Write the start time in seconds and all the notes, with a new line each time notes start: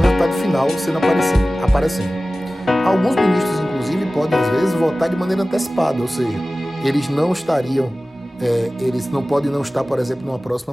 Already playing: F#3 C#4 F#4 A#4
0.04 C#4 F#4 A#4, kick, closed hi-hat
0.36 closed hi-hat
0.69 closed hi-hat
1.02 C#4 F#4 A#4, closed hi-hat
1.19 C#4 F#4 A#4
1.35 kick, closed hi-hat
1.68 kick, closed hi-hat
2.00 closed hi-hat
2.34 closed hi-hat
2.67 B2 B3 D#4 F#4 B4
3.17 D#4 F#4 G#4
4.32 D#4 F#4 B4
5.31 E3 G#4
7.94 B2 F#3 D#4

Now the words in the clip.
resultado final sendo aparecendo. aparecendo. Alguns ministros, inclusive, podem às vezes votar de maneira antecipada, ou seja, eles não estariam, é, eles não podem não estar, por exemplo, numa próxima